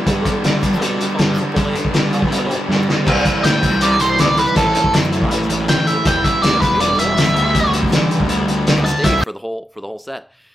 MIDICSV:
0, 0, Header, 1, 6, 480
1, 0, Start_track
1, 0, Tempo, 374065
1, 86, Time_signature, 4, 2, 24, 8
1, 11854, End_track
2, 0, Start_track
2, 0, Title_t, "Lead electric guitar"
2, 0, Program_c, 0, 29
2, 4419, Note_on_c, 0, 79, 80
2, 4882, Note_off_c, 0, 79, 0
2, 4906, Note_on_c, 0, 74, 72
2, 5133, Note_off_c, 0, 74, 0
2, 5140, Note_on_c, 0, 72, 64
2, 5370, Note_off_c, 0, 72, 0
2, 5394, Note_on_c, 0, 74, 70
2, 5617, Note_off_c, 0, 74, 0
2, 5627, Note_on_c, 0, 71, 75
2, 5853, Note_off_c, 0, 71, 0
2, 5864, Note_on_c, 0, 69, 93
2, 6324, Note_off_c, 0, 69, 0
2, 7301, Note_on_c, 0, 79, 86
2, 7533, Note_off_c, 0, 79, 0
2, 7533, Note_on_c, 0, 76, 89
2, 7765, Note_off_c, 0, 76, 0
2, 7794, Note_on_c, 0, 79, 88
2, 8011, Note_off_c, 0, 79, 0
2, 8011, Note_on_c, 0, 76, 77
2, 8239, Note_off_c, 0, 76, 0
2, 8239, Note_on_c, 0, 74, 80
2, 8477, Note_off_c, 0, 74, 0
2, 8482, Note_on_c, 0, 71, 71
2, 8718, Note_off_c, 0, 71, 0
2, 8729, Note_on_c, 0, 74, 72
2, 8965, Note_off_c, 0, 74, 0
2, 8965, Note_on_c, 0, 76, 88
2, 9897, Note_off_c, 0, 76, 0
2, 11353, Note_on_c, 0, 81, 90
2, 11592, Note_off_c, 0, 81, 0
2, 11601, Note_on_c, 0, 76, 80
2, 11826, Note_off_c, 0, 76, 0
2, 11854, End_track
3, 0, Start_track
3, 0, Title_t, "Overdriven electric guitar"
3, 0, Program_c, 1, 29
3, 9480, Note_on_c, 1, 62, 86
3, 11367, Note_off_c, 1, 62, 0
3, 11854, End_track
4, 0, Start_track
4, 0, Title_t, "Distorted electric guitar"
4, 0, Program_c, 2, 30
4, 81, Note_on_c, 2, 43, 81
4, 88, Note_on_c, 2, 50, 84
4, 93, Note_on_c, 2, 55, 81
4, 99, Note_on_c, 2, 59, 101
4, 101, Note_on_c, 2, 62, 87
4, 104, Note_on_c, 2, 67, 92
4, 312, Note_off_c, 2, 43, 0
4, 312, Note_off_c, 2, 50, 0
4, 317, Note_on_c, 2, 43, 78
4, 328, Note_on_c, 2, 50, 82
4, 330, Note_off_c, 2, 55, 0
4, 333, Note_off_c, 2, 59, 0
4, 335, Note_on_c, 2, 55, 75
4, 337, Note_off_c, 2, 62, 0
4, 337, Note_off_c, 2, 67, 0
4, 339, Note_on_c, 2, 59, 89
4, 342, Note_on_c, 2, 62, 87
4, 342, Note_on_c, 2, 67, 77
4, 545, Note_off_c, 2, 50, 0
4, 548, Note_off_c, 2, 43, 0
4, 554, Note_on_c, 2, 43, 76
4, 560, Note_on_c, 2, 50, 78
4, 563, Note_off_c, 2, 55, 0
4, 568, Note_on_c, 2, 55, 80
4, 569, Note_off_c, 2, 59, 0
4, 571, Note_off_c, 2, 62, 0
4, 574, Note_on_c, 2, 59, 71
4, 576, Note_on_c, 2, 62, 84
4, 577, Note_off_c, 2, 67, 0
4, 582, Note_on_c, 2, 67, 83
4, 800, Note_off_c, 2, 50, 0
4, 801, Note_off_c, 2, 43, 0
4, 807, Note_on_c, 2, 43, 72
4, 816, Note_off_c, 2, 55, 0
4, 816, Note_on_c, 2, 50, 72
4, 819, Note_off_c, 2, 59, 0
4, 821, Note_on_c, 2, 55, 80
4, 824, Note_on_c, 2, 59, 73
4, 826, Note_off_c, 2, 62, 0
4, 831, Note_on_c, 2, 62, 70
4, 832, Note_off_c, 2, 67, 0
4, 837, Note_on_c, 2, 67, 80
4, 1023, Note_off_c, 2, 43, 0
4, 1026, Note_off_c, 2, 50, 0
4, 1038, Note_on_c, 2, 43, 74
4, 1040, Note_off_c, 2, 59, 0
4, 1042, Note_on_c, 2, 50, 76
4, 1046, Note_off_c, 2, 62, 0
4, 1049, Note_off_c, 2, 55, 0
4, 1054, Note_on_c, 2, 55, 74
4, 1056, Note_on_c, 2, 59, 85
4, 1059, Note_off_c, 2, 67, 0
4, 1061, Note_on_c, 2, 62, 87
4, 1065, Note_on_c, 2, 67, 84
4, 1269, Note_off_c, 2, 43, 0
4, 1276, Note_off_c, 2, 50, 0
4, 1284, Note_off_c, 2, 59, 0
4, 1284, Note_on_c, 2, 43, 61
4, 1290, Note_off_c, 2, 55, 0
4, 1291, Note_off_c, 2, 62, 0
4, 1291, Note_on_c, 2, 50, 73
4, 1295, Note_on_c, 2, 55, 69
4, 1300, Note_on_c, 2, 59, 77
4, 1302, Note_off_c, 2, 67, 0
4, 1306, Note_on_c, 2, 62, 81
4, 1307, Note_on_c, 2, 67, 76
4, 1503, Note_off_c, 2, 43, 0
4, 1508, Note_off_c, 2, 50, 0
4, 1518, Note_on_c, 2, 43, 81
4, 1521, Note_off_c, 2, 59, 0
4, 1524, Note_on_c, 2, 50, 81
4, 1525, Note_off_c, 2, 62, 0
4, 1529, Note_off_c, 2, 55, 0
4, 1534, Note_on_c, 2, 55, 88
4, 1536, Note_on_c, 2, 59, 89
4, 1540, Note_on_c, 2, 62, 76
4, 1541, Note_off_c, 2, 67, 0
4, 1546, Note_on_c, 2, 67, 89
4, 1748, Note_off_c, 2, 50, 0
4, 1749, Note_off_c, 2, 43, 0
4, 1761, Note_off_c, 2, 59, 0
4, 1764, Note_on_c, 2, 43, 73
4, 1764, Note_on_c, 2, 50, 69
4, 1767, Note_off_c, 2, 55, 0
4, 1768, Note_off_c, 2, 62, 0
4, 1772, Note_on_c, 2, 55, 73
4, 1776, Note_on_c, 2, 59, 73
4, 1781, Note_off_c, 2, 67, 0
4, 1784, Note_on_c, 2, 62, 70
4, 1787, Note_on_c, 2, 67, 73
4, 1982, Note_off_c, 2, 43, 0
4, 1988, Note_off_c, 2, 50, 0
4, 1991, Note_off_c, 2, 55, 0
4, 1996, Note_off_c, 2, 59, 0
4, 1998, Note_on_c, 2, 43, 90
4, 2001, Note_off_c, 2, 62, 0
4, 2004, Note_off_c, 2, 67, 0
4, 2004, Note_on_c, 2, 50, 92
4, 2007, Note_on_c, 2, 55, 91
4, 2011, Note_on_c, 2, 59, 89
4, 2016, Note_on_c, 2, 62, 92
4, 2020, Note_on_c, 2, 67, 92
4, 2223, Note_off_c, 2, 43, 0
4, 2231, Note_off_c, 2, 50, 0
4, 2238, Note_off_c, 2, 55, 0
4, 2238, Note_on_c, 2, 43, 74
4, 2239, Note_off_c, 2, 59, 0
4, 2247, Note_on_c, 2, 50, 75
4, 2248, Note_off_c, 2, 62, 0
4, 2252, Note_off_c, 2, 67, 0
4, 2253, Note_on_c, 2, 55, 74
4, 2255, Note_on_c, 2, 59, 84
4, 2263, Note_on_c, 2, 62, 74
4, 2267, Note_on_c, 2, 67, 81
4, 2457, Note_off_c, 2, 43, 0
4, 2464, Note_off_c, 2, 50, 0
4, 2468, Note_off_c, 2, 55, 0
4, 2473, Note_off_c, 2, 59, 0
4, 2473, Note_on_c, 2, 43, 69
4, 2478, Note_off_c, 2, 62, 0
4, 2479, Note_on_c, 2, 50, 68
4, 2483, Note_on_c, 2, 55, 77
4, 2484, Note_off_c, 2, 67, 0
4, 2489, Note_on_c, 2, 59, 78
4, 2494, Note_on_c, 2, 62, 76
4, 2499, Note_on_c, 2, 67, 75
4, 2699, Note_off_c, 2, 43, 0
4, 2705, Note_off_c, 2, 50, 0
4, 2713, Note_off_c, 2, 55, 0
4, 2714, Note_on_c, 2, 43, 75
4, 2720, Note_off_c, 2, 59, 0
4, 2721, Note_on_c, 2, 50, 74
4, 2725, Note_off_c, 2, 62, 0
4, 2728, Note_on_c, 2, 55, 75
4, 2729, Note_off_c, 2, 67, 0
4, 2736, Note_on_c, 2, 59, 82
4, 2740, Note_on_c, 2, 62, 70
4, 2744, Note_on_c, 2, 67, 73
4, 2942, Note_off_c, 2, 43, 0
4, 2948, Note_off_c, 2, 50, 0
4, 2952, Note_off_c, 2, 55, 0
4, 2957, Note_on_c, 2, 43, 70
4, 2959, Note_off_c, 2, 59, 0
4, 2963, Note_on_c, 2, 50, 82
4, 2965, Note_off_c, 2, 62, 0
4, 2967, Note_on_c, 2, 55, 81
4, 2968, Note_off_c, 2, 67, 0
4, 2974, Note_on_c, 2, 59, 78
4, 2980, Note_on_c, 2, 62, 88
4, 2984, Note_on_c, 2, 67, 85
4, 3178, Note_off_c, 2, 43, 0
4, 3189, Note_off_c, 2, 50, 0
4, 3192, Note_off_c, 2, 55, 0
4, 3194, Note_on_c, 2, 43, 68
4, 3195, Note_off_c, 2, 59, 0
4, 3199, Note_off_c, 2, 62, 0
4, 3204, Note_on_c, 2, 50, 63
4, 3205, Note_off_c, 2, 67, 0
4, 3208, Note_on_c, 2, 55, 63
4, 3211, Note_on_c, 2, 59, 76
4, 3214, Note_on_c, 2, 62, 75
4, 3220, Note_on_c, 2, 67, 73
4, 3424, Note_off_c, 2, 43, 0
4, 3431, Note_off_c, 2, 50, 0
4, 3434, Note_off_c, 2, 55, 0
4, 3436, Note_off_c, 2, 59, 0
4, 3440, Note_on_c, 2, 43, 75
4, 3443, Note_off_c, 2, 62, 0
4, 3446, Note_on_c, 2, 50, 75
4, 3448, Note_off_c, 2, 67, 0
4, 3449, Note_on_c, 2, 55, 77
4, 3451, Note_on_c, 2, 59, 89
4, 3458, Note_on_c, 2, 62, 88
4, 3464, Note_on_c, 2, 67, 85
4, 3662, Note_off_c, 2, 43, 0
4, 3667, Note_off_c, 2, 50, 0
4, 3675, Note_off_c, 2, 55, 0
4, 3678, Note_on_c, 2, 43, 69
4, 3680, Note_off_c, 2, 59, 0
4, 3683, Note_on_c, 2, 50, 62
4, 3687, Note_off_c, 2, 62, 0
4, 3688, Note_off_c, 2, 67, 0
4, 3690, Note_on_c, 2, 55, 73
4, 3696, Note_on_c, 2, 59, 75
4, 3702, Note_on_c, 2, 62, 73
4, 3704, Note_on_c, 2, 67, 73
4, 3911, Note_off_c, 2, 50, 0
4, 3912, Note_off_c, 2, 43, 0
4, 3916, Note_on_c, 2, 48, 95
4, 3918, Note_off_c, 2, 55, 0
4, 3921, Note_off_c, 2, 59, 0
4, 3924, Note_off_c, 2, 62, 0
4, 3925, Note_off_c, 2, 67, 0
4, 3925, Note_on_c, 2, 52, 87
4, 3936, Note_on_c, 2, 55, 94
4, 3941, Note_on_c, 2, 60, 92
4, 3948, Note_on_c, 2, 64, 89
4, 4631, Note_off_c, 2, 48, 0
4, 4634, Note_off_c, 2, 64, 0
4, 4639, Note_off_c, 2, 60, 0
4, 4639, Note_on_c, 2, 64, 78
4, 4641, Note_off_c, 2, 55, 0
4, 4645, Note_on_c, 2, 60, 77
4, 4657, Note_off_c, 2, 52, 0
4, 4658, Note_on_c, 2, 55, 77
4, 4662, Note_on_c, 2, 52, 71
4, 4670, Note_on_c, 2, 48, 69
4, 5345, Note_off_c, 2, 48, 0
4, 5355, Note_off_c, 2, 60, 0
4, 5361, Note_on_c, 2, 48, 71
4, 5362, Note_off_c, 2, 55, 0
4, 5368, Note_off_c, 2, 52, 0
4, 5373, Note_on_c, 2, 52, 74
4, 5379, Note_on_c, 2, 55, 69
4, 5390, Note_on_c, 2, 60, 74
4, 5394, Note_off_c, 2, 64, 0
4, 5399, Note_on_c, 2, 64, 83
4, 5828, Note_off_c, 2, 48, 0
4, 5834, Note_on_c, 2, 45, 87
4, 5838, Note_off_c, 2, 52, 0
4, 5842, Note_off_c, 2, 55, 0
4, 5843, Note_on_c, 2, 52, 90
4, 5848, Note_off_c, 2, 60, 0
4, 5851, Note_on_c, 2, 57, 87
4, 5862, Note_on_c, 2, 60, 107
4, 5864, Note_off_c, 2, 64, 0
4, 5869, Note_on_c, 2, 64, 99
4, 6549, Note_off_c, 2, 45, 0
4, 6553, Note_off_c, 2, 64, 0
4, 6556, Note_off_c, 2, 60, 0
4, 6558, Note_off_c, 2, 57, 0
4, 6558, Note_on_c, 2, 64, 83
4, 6571, Note_on_c, 2, 60, 80
4, 6575, Note_on_c, 2, 57, 68
4, 6578, Note_off_c, 2, 52, 0
4, 6583, Note_on_c, 2, 52, 67
4, 6590, Note_on_c, 2, 45, 73
4, 7267, Note_off_c, 2, 45, 0
4, 7271, Note_off_c, 2, 64, 0
4, 7273, Note_off_c, 2, 52, 0
4, 7277, Note_off_c, 2, 60, 0
4, 7279, Note_off_c, 2, 57, 0
4, 7282, Note_on_c, 2, 45, 69
4, 7288, Note_on_c, 2, 52, 72
4, 7296, Note_on_c, 2, 57, 76
4, 7307, Note_on_c, 2, 60, 81
4, 7318, Note_on_c, 2, 64, 77
4, 7752, Note_off_c, 2, 45, 0
4, 7752, Note_on_c, 2, 40, 90
4, 7755, Note_off_c, 2, 52, 0
4, 7759, Note_off_c, 2, 57, 0
4, 7764, Note_on_c, 2, 47, 102
4, 7765, Note_off_c, 2, 60, 0
4, 7770, Note_off_c, 2, 64, 0
4, 7770, Note_on_c, 2, 52, 91
4, 7776, Note_on_c, 2, 55, 85
4, 7781, Note_on_c, 2, 59, 97
4, 7789, Note_on_c, 2, 64, 102
4, 8457, Note_off_c, 2, 64, 0
4, 8467, Note_off_c, 2, 40, 0
4, 8472, Note_off_c, 2, 47, 0
4, 8472, Note_on_c, 2, 64, 85
4, 8475, Note_off_c, 2, 52, 0
4, 8478, Note_off_c, 2, 59, 0
4, 8483, Note_on_c, 2, 59, 77
4, 8485, Note_off_c, 2, 55, 0
4, 8490, Note_on_c, 2, 55, 75
4, 8492, Note_on_c, 2, 52, 72
4, 8504, Note_on_c, 2, 47, 69
4, 8508, Note_on_c, 2, 40, 74
4, 9176, Note_off_c, 2, 40, 0
4, 9184, Note_off_c, 2, 47, 0
4, 9186, Note_off_c, 2, 64, 0
4, 9191, Note_off_c, 2, 59, 0
4, 9192, Note_on_c, 2, 40, 73
4, 9196, Note_off_c, 2, 52, 0
4, 9200, Note_on_c, 2, 47, 83
4, 9210, Note_on_c, 2, 52, 76
4, 9213, Note_off_c, 2, 55, 0
4, 9218, Note_on_c, 2, 55, 84
4, 9222, Note_on_c, 2, 59, 81
4, 9228, Note_on_c, 2, 64, 88
4, 9412, Note_off_c, 2, 52, 0
4, 9417, Note_on_c, 2, 50, 82
4, 9426, Note_off_c, 2, 40, 0
4, 9429, Note_off_c, 2, 55, 0
4, 9430, Note_off_c, 2, 47, 0
4, 9432, Note_off_c, 2, 59, 0
4, 9435, Note_on_c, 2, 55, 82
4, 9444, Note_off_c, 2, 64, 0
4, 9447, Note_on_c, 2, 59, 81
4, 9457, Note_on_c, 2, 67, 87
4, 10126, Note_off_c, 2, 50, 0
4, 10142, Note_on_c, 2, 50, 75
4, 10153, Note_off_c, 2, 59, 0
4, 10154, Note_off_c, 2, 55, 0
4, 10159, Note_on_c, 2, 55, 75
4, 10168, Note_on_c, 2, 59, 78
4, 10177, Note_off_c, 2, 67, 0
4, 10182, Note_on_c, 2, 67, 83
4, 10849, Note_off_c, 2, 67, 0
4, 10859, Note_off_c, 2, 50, 0
4, 10862, Note_off_c, 2, 59, 0
4, 10865, Note_on_c, 2, 67, 77
4, 10868, Note_off_c, 2, 55, 0
4, 10877, Note_on_c, 2, 59, 78
4, 10886, Note_on_c, 2, 55, 77
4, 10898, Note_on_c, 2, 50, 57
4, 11340, Note_off_c, 2, 67, 0
4, 11347, Note_off_c, 2, 59, 0
4, 11351, Note_off_c, 2, 55, 0
4, 11357, Note_off_c, 2, 50, 0
4, 11581, Note_on_c, 2, 48, 88
4, 11588, Note_on_c, 2, 52, 89
4, 11604, Note_on_c, 2, 55, 95
4, 11611, Note_on_c, 2, 60, 99
4, 11618, Note_on_c, 2, 64, 94
4, 11854, Note_off_c, 2, 48, 0
4, 11854, Note_off_c, 2, 52, 0
4, 11854, Note_off_c, 2, 55, 0
4, 11854, Note_off_c, 2, 60, 0
4, 11854, Note_off_c, 2, 64, 0
4, 11854, End_track
5, 0, Start_track
5, 0, Title_t, "Picked electric bass"
5, 0, Program_c, 3, 34
5, 84, Note_on_c, 3, 43, 88
5, 309, Note_off_c, 3, 43, 0
5, 567, Note_on_c, 3, 55, 82
5, 1047, Note_off_c, 3, 55, 0
5, 1047, Note_on_c, 3, 47, 82
5, 1272, Note_off_c, 3, 47, 0
5, 1529, Note_on_c, 3, 43, 92
5, 1753, Note_off_c, 3, 43, 0
5, 2007, Note_on_c, 3, 43, 81
5, 2233, Note_off_c, 3, 43, 0
5, 2491, Note_on_c, 3, 55, 73
5, 2973, Note_off_c, 3, 55, 0
5, 2973, Note_on_c, 3, 47, 78
5, 3197, Note_off_c, 3, 47, 0
5, 3447, Note_on_c, 3, 43, 85
5, 3674, Note_off_c, 3, 43, 0
5, 3938, Note_on_c, 3, 36, 90
5, 4160, Note_off_c, 3, 36, 0
5, 4413, Note_on_c, 3, 45, 87
5, 4749, Note_off_c, 3, 45, 0
5, 4772, Note_on_c, 3, 36, 77
5, 5108, Note_off_c, 3, 36, 0
5, 5127, Note_on_c, 3, 36, 93
5, 5466, Note_off_c, 3, 36, 0
5, 5489, Note_on_c, 3, 36, 79
5, 5715, Note_off_c, 3, 36, 0
5, 5854, Note_on_c, 3, 33, 96
5, 6077, Note_off_c, 3, 33, 0
5, 6332, Note_on_c, 3, 42, 88
5, 6668, Note_off_c, 3, 42, 0
5, 6698, Note_on_c, 3, 33, 74
5, 7031, Note_off_c, 3, 33, 0
5, 7045, Note_on_c, 3, 33, 88
5, 7384, Note_off_c, 3, 33, 0
5, 7406, Note_on_c, 3, 33, 85
5, 7632, Note_off_c, 3, 33, 0
5, 7768, Note_on_c, 3, 28, 89
5, 7993, Note_off_c, 3, 28, 0
5, 8253, Note_on_c, 3, 38, 87
5, 8587, Note_off_c, 3, 38, 0
5, 8614, Note_on_c, 3, 28, 78
5, 8947, Note_off_c, 3, 28, 0
5, 8962, Note_on_c, 3, 28, 88
5, 9300, Note_off_c, 3, 28, 0
5, 9332, Note_on_c, 3, 33, 86
5, 9438, Note_off_c, 3, 33, 0
5, 9445, Note_on_c, 3, 38, 95
5, 10116, Note_off_c, 3, 38, 0
5, 10160, Note_on_c, 3, 52, 92
5, 10498, Note_off_c, 3, 52, 0
5, 10525, Note_on_c, 3, 38, 80
5, 10861, Note_off_c, 3, 38, 0
5, 10882, Note_on_c, 3, 38, 92
5, 11219, Note_off_c, 3, 38, 0
5, 11241, Note_on_c, 3, 38, 83
5, 11466, Note_off_c, 3, 38, 0
5, 11599, Note_on_c, 3, 36, 94
5, 11825, Note_off_c, 3, 36, 0
5, 11854, End_track
6, 0, Start_track
6, 0, Title_t, "Drums"
6, 85, Note_on_c, 9, 36, 91
6, 86, Note_on_c, 9, 42, 77
6, 213, Note_off_c, 9, 36, 0
6, 215, Note_off_c, 9, 42, 0
6, 326, Note_on_c, 9, 36, 76
6, 329, Note_on_c, 9, 42, 59
6, 454, Note_off_c, 9, 36, 0
6, 457, Note_off_c, 9, 42, 0
6, 566, Note_on_c, 9, 42, 77
6, 579, Note_on_c, 9, 38, 95
6, 694, Note_off_c, 9, 42, 0
6, 707, Note_off_c, 9, 38, 0
6, 806, Note_on_c, 9, 36, 70
6, 806, Note_on_c, 9, 42, 58
6, 935, Note_off_c, 9, 36, 0
6, 935, Note_off_c, 9, 42, 0
6, 1050, Note_on_c, 9, 42, 82
6, 1178, Note_off_c, 9, 42, 0
6, 1292, Note_on_c, 9, 42, 58
6, 1420, Note_off_c, 9, 42, 0
6, 1522, Note_on_c, 9, 42, 70
6, 1535, Note_on_c, 9, 38, 98
6, 1651, Note_off_c, 9, 42, 0
6, 1664, Note_off_c, 9, 38, 0
6, 1765, Note_on_c, 9, 42, 46
6, 1894, Note_off_c, 9, 42, 0
6, 2004, Note_on_c, 9, 42, 65
6, 2008, Note_on_c, 9, 36, 99
6, 2133, Note_off_c, 9, 42, 0
6, 2137, Note_off_c, 9, 36, 0
6, 2252, Note_on_c, 9, 42, 53
6, 2370, Note_on_c, 9, 36, 62
6, 2380, Note_off_c, 9, 42, 0
6, 2488, Note_on_c, 9, 42, 71
6, 2498, Note_off_c, 9, 36, 0
6, 2500, Note_on_c, 9, 38, 95
6, 2616, Note_off_c, 9, 42, 0
6, 2629, Note_off_c, 9, 38, 0
6, 2732, Note_on_c, 9, 42, 51
6, 2852, Note_on_c, 9, 36, 73
6, 2860, Note_off_c, 9, 42, 0
6, 2979, Note_on_c, 9, 42, 70
6, 2980, Note_off_c, 9, 36, 0
6, 3108, Note_off_c, 9, 42, 0
6, 3218, Note_on_c, 9, 42, 53
6, 3347, Note_off_c, 9, 42, 0
6, 3476, Note_on_c, 9, 38, 48
6, 3604, Note_off_c, 9, 38, 0
6, 3711, Note_on_c, 9, 38, 64
6, 3840, Note_off_c, 9, 38, 0
6, 3937, Note_on_c, 9, 36, 96
6, 3943, Note_on_c, 9, 49, 104
6, 4065, Note_off_c, 9, 36, 0
6, 4072, Note_off_c, 9, 49, 0
6, 4175, Note_on_c, 9, 36, 76
6, 4176, Note_on_c, 9, 42, 69
6, 4304, Note_off_c, 9, 36, 0
6, 4305, Note_off_c, 9, 42, 0
6, 4418, Note_on_c, 9, 42, 95
6, 4431, Note_on_c, 9, 38, 101
6, 4546, Note_off_c, 9, 42, 0
6, 4559, Note_off_c, 9, 38, 0
6, 4656, Note_on_c, 9, 36, 72
6, 4658, Note_on_c, 9, 42, 64
6, 4785, Note_off_c, 9, 36, 0
6, 4786, Note_off_c, 9, 42, 0
6, 4889, Note_on_c, 9, 42, 96
6, 5017, Note_off_c, 9, 42, 0
6, 5128, Note_on_c, 9, 42, 65
6, 5256, Note_off_c, 9, 42, 0
6, 5373, Note_on_c, 9, 42, 89
6, 5386, Note_on_c, 9, 38, 94
6, 5501, Note_off_c, 9, 42, 0
6, 5514, Note_off_c, 9, 38, 0
6, 5612, Note_on_c, 9, 42, 62
6, 5741, Note_off_c, 9, 42, 0
6, 5852, Note_on_c, 9, 42, 87
6, 5855, Note_on_c, 9, 36, 96
6, 5980, Note_off_c, 9, 42, 0
6, 5983, Note_off_c, 9, 36, 0
6, 6093, Note_on_c, 9, 42, 66
6, 6214, Note_on_c, 9, 36, 74
6, 6221, Note_off_c, 9, 42, 0
6, 6335, Note_on_c, 9, 42, 85
6, 6342, Note_off_c, 9, 36, 0
6, 6348, Note_on_c, 9, 38, 106
6, 6463, Note_off_c, 9, 42, 0
6, 6476, Note_off_c, 9, 38, 0
6, 6577, Note_on_c, 9, 42, 63
6, 6695, Note_on_c, 9, 36, 84
6, 6705, Note_off_c, 9, 42, 0
6, 6815, Note_on_c, 9, 42, 84
6, 6823, Note_off_c, 9, 36, 0
6, 6943, Note_off_c, 9, 42, 0
6, 7055, Note_on_c, 9, 42, 66
6, 7183, Note_off_c, 9, 42, 0
6, 7293, Note_on_c, 9, 42, 87
6, 7306, Note_on_c, 9, 38, 111
6, 7421, Note_off_c, 9, 42, 0
6, 7434, Note_off_c, 9, 38, 0
6, 7536, Note_on_c, 9, 42, 65
6, 7665, Note_off_c, 9, 42, 0
6, 7768, Note_on_c, 9, 42, 93
6, 7771, Note_on_c, 9, 36, 110
6, 7896, Note_off_c, 9, 42, 0
6, 7899, Note_off_c, 9, 36, 0
6, 8012, Note_on_c, 9, 36, 86
6, 8016, Note_on_c, 9, 42, 72
6, 8140, Note_off_c, 9, 36, 0
6, 8144, Note_off_c, 9, 42, 0
6, 8256, Note_on_c, 9, 42, 96
6, 8268, Note_on_c, 9, 38, 116
6, 8384, Note_off_c, 9, 42, 0
6, 8397, Note_off_c, 9, 38, 0
6, 8492, Note_on_c, 9, 36, 78
6, 8496, Note_on_c, 9, 42, 70
6, 8620, Note_off_c, 9, 36, 0
6, 8624, Note_off_c, 9, 42, 0
6, 8731, Note_on_c, 9, 42, 91
6, 8859, Note_off_c, 9, 42, 0
6, 8969, Note_on_c, 9, 42, 66
6, 9097, Note_off_c, 9, 42, 0
6, 9207, Note_on_c, 9, 42, 92
6, 9220, Note_on_c, 9, 38, 107
6, 9335, Note_off_c, 9, 42, 0
6, 9348, Note_off_c, 9, 38, 0
6, 9449, Note_on_c, 9, 42, 63
6, 9578, Note_off_c, 9, 42, 0
6, 9686, Note_on_c, 9, 42, 85
6, 9687, Note_on_c, 9, 36, 97
6, 9815, Note_off_c, 9, 36, 0
6, 9815, Note_off_c, 9, 42, 0
6, 9924, Note_on_c, 9, 42, 68
6, 10046, Note_on_c, 9, 36, 74
6, 10053, Note_off_c, 9, 42, 0
6, 10167, Note_on_c, 9, 42, 86
6, 10174, Note_off_c, 9, 36, 0
6, 10179, Note_on_c, 9, 38, 112
6, 10295, Note_off_c, 9, 42, 0
6, 10308, Note_off_c, 9, 38, 0
6, 10409, Note_on_c, 9, 42, 64
6, 10523, Note_on_c, 9, 36, 83
6, 10537, Note_off_c, 9, 42, 0
6, 10638, Note_on_c, 9, 42, 85
6, 10651, Note_off_c, 9, 36, 0
6, 10766, Note_off_c, 9, 42, 0
6, 10885, Note_on_c, 9, 42, 66
6, 11014, Note_off_c, 9, 42, 0
6, 11124, Note_on_c, 9, 42, 78
6, 11137, Note_on_c, 9, 38, 104
6, 11253, Note_off_c, 9, 42, 0
6, 11265, Note_off_c, 9, 38, 0
6, 11367, Note_on_c, 9, 42, 60
6, 11495, Note_off_c, 9, 42, 0
6, 11600, Note_on_c, 9, 42, 89
6, 11601, Note_on_c, 9, 36, 107
6, 11728, Note_off_c, 9, 42, 0
6, 11729, Note_off_c, 9, 36, 0
6, 11854, End_track
0, 0, End_of_file